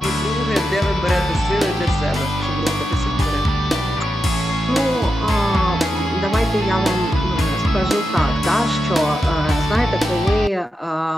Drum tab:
CC |x-------|--------|x-------|--------|
HH |--o-o-o-|o-o-o-o-|--o-o-o-|o-o-o-o-|
SD |--oo--o-|--o---o-|--oo--o-|--o---o-|
BD |---ooo-o|---ooo--|o--ooo--|o--ooo-o|

CC |x-------|
HH |--o-o-o-|
SD |--oo--o-|
BD |---ooo-o|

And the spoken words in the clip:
І друге, де ви берете сили для себе, щоб рухатися вперед? Ну, давайте я вам скажу так, да, що е, знаєте, коли